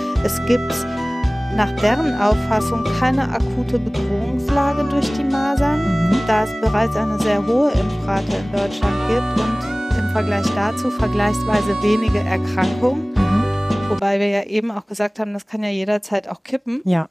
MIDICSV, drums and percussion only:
0, 0, Header, 1, 2, 480
1, 0, Start_track
1, 0, Tempo, 542005
1, 133, Time_signature, 4, 2, 24, 8
1, 12397, End_track
2, 0, Start_track
2, 0, Title_t, "Drums"
2, 138, Note_on_c, 9, 42, 51
2, 139, Note_on_c, 9, 36, 96
2, 227, Note_off_c, 9, 42, 0
2, 228, Note_off_c, 9, 36, 0
2, 619, Note_on_c, 9, 37, 110
2, 619, Note_on_c, 9, 42, 58
2, 708, Note_off_c, 9, 37, 0
2, 708, Note_off_c, 9, 42, 0
2, 858, Note_on_c, 9, 42, 61
2, 946, Note_off_c, 9, 42, 0
2, 1095, Note_on_c, 9, 42, 65
2, 1096, Note_on_c, 9, 36, 107
2, 1184, Note_off_c, 9, 42, 0
2, 1185, Note_off_c, 9, 36, 0
2, 1573, Note_on_c, 9, 37, 95
2, 1573, Note_on_c, 9, 42, 55
2, 1662, Note_off_c, 9, 37, 0
2, 1662, Note_off_c, 9, 42, 0
2, 2049, Note_on_c, 9, 42, 62
2, 2052, Note_on_c, 9, 36, 101
2, 2137, Note_off_c, 9, 42, 0
2, 2141, Note_off_c, 9, 36, 0
2, 2530, Note_on_c, 9, 37, 110
2, 2530, Note_on_c, 9, 42, 65
2, 2618, Note_off_c, 9, 37, 0
2, 2618, Note_off_c, 9, 42, 0
2, 2772, Note_on_c, 9, 42, 57
2, 2860, Note_off_c, 9, 42, 0
2, 3011, Note_on_c, 9, 42, 55
2, 3013, Note_on_c, 9, 36, 90
2, 3100, Note_off_c, 9, 42, 0
2, 3102, Note_off_c, 9, 36, 0
2, 3492, Note_on_c, 9, 37, 89
2, 3492, Note_on_c, 9, 42, 50
2, 3581, Note_off_c, 9, 37, 0
2, 3581, Note_off_c, 9, 42, 0
2, 3971, Note_on_c, 9, 42, 48
2, 3974, Note_on_c, 9, 36, 89
2, 4060, Note_off_c, 9, 42, 0
2, 4063, Note_off_c, 9, 36, 0
2, 4456, Note_on_c, 9, 38, 116
2, 4456, Note_on_c, 9, 42, 59
2, 4544, Note_off_c, 9, 38, 0
2, 4544, Note_off_c, 9, 42, 0
2, 4696, Note_on_c, 9, 42, 60
2, 4784, Note_off_c, 9, 42, 0
2, 4932, Note_on_c, 9, 42, 59
2, 4937, Note_on_c, 9, 36, 91
2, 5020, Note_off_c, 9, 42, 0
2, 5025, Note_off_c, 9, 36, 0
2, 5418, Note_on_c, 9, 38, 97
2, 5418, Note_on_c, 9, 42, 55
2, 5506, Note_off_c, 9, 38, 0
2, 5506, Note_off_c, 9, 42, 0
2, 5896, Note_on_c, 9, 42, 64
2, 5899, Note_on_c, 9, 36, 95
2, 5985, Note_off_c, 9, 42, 0
2, 5988, Note_off_c, 9, 36, 0
2, 6375, Note_on_c, 9, 38, 114
2, 6375, Note_on_c, 9, 42, 63
2, 6463, Note_off_c, 9, 38, 0
2, 6463, Note_off_c, 9, 42, 0
2, 6619, Note_on_c, 9, 42, 57
2, 6707, Note_off_c, 9, 42, 0
2, 6859, Note_on_c, 9, 36, 93
2, 6859, Note_on_c, 9, 38, 60
2, 6948, Note_off_c, 9, 36, 0
2, 6948, Note_off_c, 9, 38, 0
2, 6978, Note_on_c, 9, 38, 57
2, 7067, Note_off_c, 9, 38, 0
2, 7217, Note_on_c, 9, 38, 61
2, 7306, Note_off_c, 9, 38, 0
2, 7338, Note_on_c, 9, 38, 67
2, 7427, Note_off_c, 9, 38, 0
2, 7578, Note_on_c, 9, 38, 81
2, 7667, Note_off_c, 9, 38, 0
2, 7698, Note_on_c, 9, 38, 68
2, 7786, Note_off_c, 9, 38, 0
2, 7818, Note_on_c, 9, 36, 99
2, 7819, Note_on_c, 9, 49, 78
2, 7907, Note_off_c, 9, 36, 0
2, 7908, Note_off_c, 9, 49, 0
2, 8293, Note_on_c, 9, 38, 111
2, 8293, Note_on_c, 9, 42, 59
2, 8381, Note_off_c, 9, 38, 0
2, 8381, Note_off_c, 9, 42, 0
2, 8538, Note_on_c, 9, 42, 59
2, 8627, Note_off_c, 9, 42, 0
2, 8775, Note_on_c, 9, 36, 104
2, 8775, Note_on_c, 9, 42, 64
2, 8864, Note_off_c, 9, 36, 0
2, 8864, Note_off_c, 9, 42, 0
2, 9257, Note_on_c, 9, 38, 93
2, 9257, Note_on_c, 9, 42, 60
2, 9345, Note_off_c, 9, 38, 0
2, 9345, Note_off_c, 9, 42, 0
2, 9734, Note_on_c, 9, 42, 56
2, 9736, Note_on_c, 9, 36, 95
2, 9822, Note_off_c, 9, 42, 0
2, 9824, Note_off_c, 9, 36, 0
2, 10214, Note_on_c, 9, 38, 110
2, 10214, Note_on_c, 9, 42, 69
2, 10303, Note_off_c, 9, 38, 0
2, 10303, Note_off_c, 9, 42, 0
2, 10458, Note_on_c, 9, 42, 64
2, 10547, Note_off_c, 9, 42, 0
2, 10698, Note_on_c, 9, 36, 111
2, 10698, Note_on_c, 9, 42, 56
2, 10786, Note_off_c, 9, 36, 0
2, 10787, Note_off_c, 9, 42, 0
2, 11176, Note_on_c, 9, 38, 99
2, 11176, Note_on_c, 9, 42, 49
2, 11264, Note_off_c, 9, 38, 0
2, 11264, Note_off_c, 9, 42, 0
2, 11656, Note_on_c, 9, 42, 52
2, 11657, Note_on_c, 9, 36, 87
2, 11745, Note_off_c, 9, 36, 0
2, 11745, Note_off_c, 9, 42, 0
2, 12135, Note_on_c, 9, 38, 105
2, 12135, Note_on_c, 9, 42, 66
2, 12224, Note_off_c, 9, 38, 0
2, 12224, Note_off_c, 9, 42, 0
2, 12397, End_track
0, 0, End_of_file